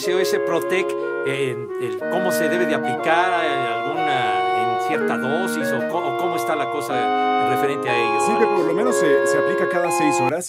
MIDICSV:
0, 0, Header, 1, 5, 480
1, 0, Start_track
1, 0, Tempo, 655022
1, 13, Time_signature, 6, 3, 24, 8
1, 7541, End_track
2, 0, Start_track
2, 0, Title_t, "Flute"
2, 0, Program_c, 0, 73
2, 22, Note_on_c, 0, 75, 66
2, 56, Note_on_c, 0, 73, 72
2, 63, Note_off_c, 0, 75, 0
2, 717, Note_off_c, 0, 73, 0
2, 1474, Note_on_c, 0, 90, 77
2, 2193, Note_on_c, 0, 85, 61
2, 2204, Note_off_c, 0, 90, 0
2, 2908, Note_off_c, 0, 85, 0
2, 2912, Note_on_c, 0, 85, 80
2, 3627, Note_on_c, 0, 90, 68
2, 3638, Note_off_c, 0, 85, 0
2, 4335, Note_off_c, 0, 90, 0
2, 4340, Note_on_c, 0, 85, 76
2, 5059, Note_on_c, 0, 87, 71
2, 5070, Note_off_c, 0, 85, 0
2, 5775, Note_off_c, 0, 87, 0
2, 5779, Note_on_c, 0, 85, 84
2, 6280, Note_off_c, 0, 85, 0
2, 6490, Note_on_c, 0, 85, 70
2, 7186, Note_off_c, 0, 85, 0
2, 7217, Note_on_c, 0, 84, 87
2, 7461, Note_on_c, 0, 82, 75
2, 7472, Note_off_c, 0, 84, 0
2, 7541, Note_off_c, 0, 82, 0
2, 7541, End_track
3, 0, Start_track
3, 0, Title_t, "Recorder"
3, 0, Program_c, 1, 74
3, 12, Note_on_c, 1, 68, 51
3, 663, Note_off_c, 1, 68, 0
3, 740, Note_on_c, 1, 70, 66
3, 977, Note_on_c, 1, 68, 51
3, 988, Note_off_c, 1, 70, 0
3, 1223, Note_off_c, 1, 68, 0
3, 1229, Note_on_c, 1, 66, 60
3, 1461, Note_off_c, 1, 66, 0
3, 1465, Note_on_c, 1, 75, 99
3, 2040, Note_off_c, 1, 75, 0
3, 2073, Note_on_c, 1, 78, 79
3, 2180, Note_off_c, 1, 78, 0
3, 2184, Note_on_c, 1, 77, 104
3, 2891, Note_off_c, 1, 77, 0
3, 2900, Note_on_c, 1, 78, 113
3, 3622, Note_on_c, 1, 70, 91
3, 3633, Note_off_c, 1, 78, 0
3, 3672, Note_on_c, 1, 68, 79
3, 3683, Note_off_c, 1, 70, 0
3, 3729, Note_on_c, 1, 70, 89
3, 3740, Note_off_c, 1, 68, 0
3, 4107, Note_on_c, 1, 73, 100
3, 4118, Note_off_c, 1, 70, 0
3, 4226, Note_off_c, 1, 73, 0
3, 4243, Note_on_c, 1, 75, 76
3, 4351, Note_off_c, 1, 75, 0
3, 4356, Note_on_c, 1, 77, 111
3, 5049, Note_off_c, 1, 77, 0
3, 5053, Note_on_c, 1, 78, 113
3, 5604, Note_off_c, 1, 78, 0
3, 5768, Note_on_c, 1, 80, 115
3, 6274, Note_off_c, 1, 80, 0
3, 6491, Note_on_c, 1, 75, 109
3, 6523, Note_on_c, 1, 73, 119
3, 6530, Note_off_c, 1, 75, 0
3, 7215, Note_on_c, 1, 80, 118
3, 7226, Note_off_c, 1, 73, 0
3, 7541, Note_off_c, 1, 80, 0
3, 7541, End_track
4, 0, Start_track
4, 0, Title_t, "Viola"
4, 0, Program_c, 2, 41
4, 12, Note_on_c, 2, 65, 49
4, 1321, Note_off_c, 2, 65, 0
4, 1471, Note_on_c, 2, 58, 63
4, 2163, Note_off_c, 2, 58, 0
4, 2192, Note_on_c, 2, 65, 58
4, 2910, Note_on_c, 2, 66, 61
4, 2921, Note_off_c, 2, 65, 0
4, 3617, Note_off_c, 2, 66, 0
4, 3622, Note_on_c, 2, 58, 68
4, 4328, Note_off_c, 2, 58, 0
4, 4345, Note_on_c, 2, 65, 59
4, 5057, Note_on_c, 2, 60, 66
4, 5068, Note_off_c, 2, 65, 0
4, 5776, Note_on_c, 2, 65, 70
4, 5787, Note_off_c, 2, 60, 0
4, 6487, Note_off_c, 2, 65, 0
4, 6492, Note_on_c, 2, 65, 74
4, 7201, Note_off_c, 2, 65, 0
4, 7221, Note_on_c, 2, 65, 78
4, 7541, Note_off_c, 2, 65, 0
4, 7541, End_track
5, 0, Start_track
5, 0, Title_t, "Bassoon"
5, 0, Program_c, 3, 70
5, 16, Note_on_c, 3, 49, 56
5, 1205, Note_off_c, 3, 49, 0
5, 1474, Note_on_c, 3, 51, 78
5, 2194, Note_on_c, 3, 46, 66
5, 2205, Note_off_c, 3, 51, 0
5, 2906, Note_off_c, 3, 46, 0
5, 2911, Note_on_c, 3, 46, 69
5, 3630, Note_on_c, 3, 51, 68
5, 3641, Note_off_c, 3, 46, 0
5, 4343, Note_off_c, 3, 51, 0
5, 4347, Note_on_c, 3, 46, 78
5, 5060, Note_on_c, 3, 44, 69
5, 5071, Note_off_c, 3, 46, 0
5, 5770, Note_off_c, 3, 44, 0
5, 5774, Note_on_c, 3, 49, 88
5, 7091, Note_off_c, 3, 49, 0
5, 7216, Note_on_c, 3, 53, 75
5, 7541, Note_off_c, 3, 53, 0
5, 7541, End_track
0, 0, End_of_file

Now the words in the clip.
SOS Protect, eh, ¿cómo se debe de aplicar? ¿Alguna en cierta dosis o, cómo está la cosa en referente a ello? Sí, pero por lo menos se, se aplica cada seis horas